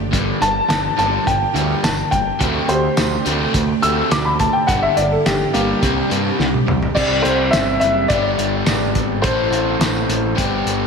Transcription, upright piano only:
0, 0, Header, 1, 2, 480
1, 0, Start_track
1, 0, Tempo, 569260
1, 110, Time_signature, 4, 2, 24, 8
1, 9161, End_track
2, 0, Start_track
2, 0, Title_t, "Upright piano"
2, 0, Program_c, 0, 0
2, 351, Note_on_c, 0, 81, 101
2, 566, Note_off_c, 0, 81, 0
2, 579, Note_on_c, 0, 81, 86
2, 818, Note_off_c, 0, 81, 0
2, 830, Note_on_c, 0, 81, 94
2, 1064, Note_off_c, 0, 81, 0
2, 1070, Note_on_c, 0, 79, 90
2, 1537, Note_off_c, 0, 79, 0
2, 1550, Note_on_c, 0, 81, 74
2, 1781, Note_on_c, 0, 79, 86
2, 1784, Note_off_c, 0, 81, 0
2, 2252, Note_off_c, 0, 79, 0
2, 2258, Note_on_c, 0, 67, 85
2, 2267, Note_on_c, 0, 72, 87
2, 2712, Note_off_c, 0, 67, 0
2, 2735, Note_off_c, 0, 72, 0
2, 3225, Note_on_c, 0, 88, 98
2, 3461, Note_off_c, 0, 88, 0
2, 3472, Note_on_c, 0, 86, 79
2, 3583, Note_off_c, 0, 86, 0
2, 3585, Note_on_c, 0, 83, 86
2, 3700, Note_off_c, 0, 83, 0
2, 3710, Note_on_c, 0, 81, 88
2, 3820, Note_on_c, 0, 79, 84
2, 3822, Note_off_c, 0, 81, 0
2, 3937, Note_off_c, 0, 79, 0
2, 3938, Note_on_c, 0, 78, 96
2, 4056, Note_off_c, 0, 78, 0
2, 4069, Note_on_c, 0, 76, 92
2, 4182, Note_off_c, 0, 76, 0
2, 4187, Note_on_c, 0, 74, 91
2, 4301, Note_off_c, 0, 74, 0
2, 4310, Note_on_c, 0, 69, 88
2, 4422, Note_off_c, 0, 69, 0
2, 4433, Note_on_c, 0, 67, 95
2, 4656, Note_off_c, 0, 67, 0
2, 4666, Note_on_c, 0, 58, 86
2, 4669, Note_on_c, 0, 67, 99
2, 4891, Note_off_c, 0, 58, 0
2, 4903, Note_off_c, 0, 67, 0
2, 5858, Note_on_c, 0, 74, 102
2, 6092, Note_on_c, 0, 72, 91
2, 6111, Note_off_c, 0, 74, 0
2, 6330, Note_on_c, 0, 76, 102
2, 6348, Note_off_c, 0, 72, 0
2, 6563, Note_off_c, 0, 76, 0
2, 6576, Note_on_c, 0, 76, 107
2, 6805, Note_off_c, 0, 76, 0
2, 6816, Note_on_c, 0, 74, 106
2, 7776, Note_on_c, 0, 72, 89
2, 7811, Note_off_c, 0, 74, 0
2, 8708, Note_off_c, 0, 72, 0
2, 9161, End_track
0, 0, End_of_file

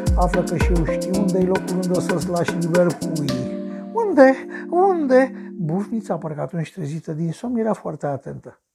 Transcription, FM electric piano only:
0, 0, Header, 1, 2, 480
1, 0, Start_track
1, 0, Tempo, 535714
1, 1024, Time_signature, 4, 2, 24, 8
1, 7505, End_track
2, 0, Start_track
2, 0, Title_t, "FM electric piano"
2, 0, Program_c, 0, 5
2, 302, Note_on_c, 0, 55, 75
2, 303, Note_on_c, 0, 58, 65
2, 306, Note_on_c, 0, 62, 69
2, 307, Note_on_c, 0, 65, 81
2, 489, Note_off_c, 0, 55, 0
2, 490, Note_off_c, 0, 58, 0
2, 491, Note_off_c, 0, 62, 0
2, 492, Note_off_c, 0, 65, 0
2, 779, Note_on_c, 0, 53, 67
2, 781, Note_on_c, 0, 60, 65
2, 782, Note_on_c, 0, 62, 63
2, 784, Note_on_c, 0, 64, 75
2, 1005, Note_off_c, 0, 53, 0
2, 1006, Note_off_c, 0, 60, 0
2, 1006, Note_off_c, 0, 62, 0
2, 1007, Note_off_c, 0, 64, 0
2, 1019, Note_on_c, 0, 53, 86
2, 1020, Note_on_c, 0, 60, 80
2, 1022, Note_on_c, 0, 62, 78
2, 1024, Note_on_c, 0, 64, 97
2, 1362, Note_off_c, 0, 53, 0
2, 1363, Note_off_c, 0, 60, 0
2, 1364, Note_off_c, 0, 62, 0
2, 1365, Note_off_c, 0, 64, 0
2, 1393, Note_on_c, 0, 53, 70
2, 1396, Note_on_c, 0, 60, 69
2, 1397, Note_on_c, 0, 62, 66
2, 1398, Note_on_c, 0, 64, 79
2, 1717, Note_off_c, 0, 53, 0
2, 1718, Note_off_c, 0, 60, 0
2, 1719, Note_off_c, 0, 62, 0
2, 1719, Note_off_c, 0, 64, 0
2, 1742, Note_on_c, 0, 53, 71
2, 1744, Note_on_c, 0, 60, 69
2, 1747, Note_on_c, 0, 62, 71
2, 1747, Note_on_c, 0, 64, 84
2, 1966, Note_off_c, 0, 53, 0
2, 1967, Note_off_c, 0, 60, 0
2, 1968, Note_off_c, 0, 62, 0
2, 1969, Note_off_c, 0, 64, 0
2, 2222, Note_on_c, 0, 53, 72
2, 2225, Note_on_c, 0, 60, 67
2, 2226, Note_on_c, 0, 62, 66
2, 2229, Note_on_c, 0, 64, 78
2, 2409, Note_off_c, 0, 53, 0
2, 2411, Note_off_c, 0, 60, 0
2, 2411, Note_off_c, 0, 62, 0
2, 2413, Note_off_c, 0, 64, 0
2, 2701, Note_on_c, 0, 53, 71
2, 2703, Note_on_c, 0, 60, 63
2, 2705, Note_on_c, 0, 62, 64
2, 2705, Note_on_c, 0, 64, 72
2, 2925, Note_off_c, 0, 53, 0
2, 2926, Note_off_c, 0, 60, 0
2, 2927, Note_off_c, 0, 62, 0
2, 2928, Note_off_c, 0, 64, 0
2, 2941, Note_on_c, 0, 55, 83
2, 2943, Note_on_c, 0, 58, 71
2, 2946, Note_on_c, 0, 62, 72
2, 2950, Note_on_c, 0, 65, 90
2, 5611, Note_off_c, 0, 55, 0
2, 5613, Note_off_c, 0, 58, 0
2, 5616, Note_off_c, 0, 62, 0
2, 5620, Note_off_c, 0, 65, 0
2, 7505, End_track
0, 0, End_of_file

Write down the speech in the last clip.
află că și eu știu unde e locul unde o să-ți lași liber puii. Unde? Unde? Bufnița, parcă atunci ștrezită din somn, era foarte atentă.